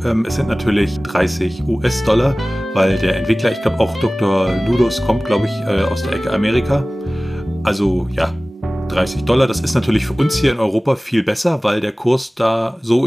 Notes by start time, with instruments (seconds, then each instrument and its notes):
Already playing: fingered electric bass E2, tine electric piano G3 D4 F#4
0.29 fingered electric bass E1, tine electric piano G3 D4 F#4
0.81 fingered electric bass D2
1.21 fingered electric bass E2
1.59 fingered electric bass D2
1.85 fingered electric bass B1, electric slide guitar A4
2.11 fingered electric bass A1
2.37 fingered electric bass A1, tine electric piano A3 C4 G4, electric slide guitar C5
2.90 fingered electric bass A1, electric slide guitar D5
3.30 fingered electric bass A2
3.42 electric slide guitar E5
3.68 fingered electric bass E2
3.95 electric slide guitar D5
4.07 fingered electric bass A2
4.46 fingered electric bass A1, tine electric piano B3 C4 G4, electric slide guitar E5
4.73 electric slide guitar D5
4.98 fingered electric bass G1
5.26 electric slide guitar E5
5.38 fingered electric bass A2
5.76 fingered electric bass E2, electric slide guitar C5
6.02 tine electric piano B3 C4 G4, electric slide guitar A4
6.16 fingered electric bass B1
6.54 fingered electric bass E1, tine electric piano G3 D4 F#4
7.06 fingered electric bass E1
7.47 fingered electric bass E2
7.85 fingered electric bass B1
8.24 fingered electric bass E2
8.63 fingered electric bass E1, tine electric piano G3 D4 F#4
9.15 fingered electric bass D2
9.55 fingered electric bass E2
9.94 fingered electric bass B1
10.20 electric slide guitar A4
10.34 fingered electric bass B1
10.46 electric slide guitar B4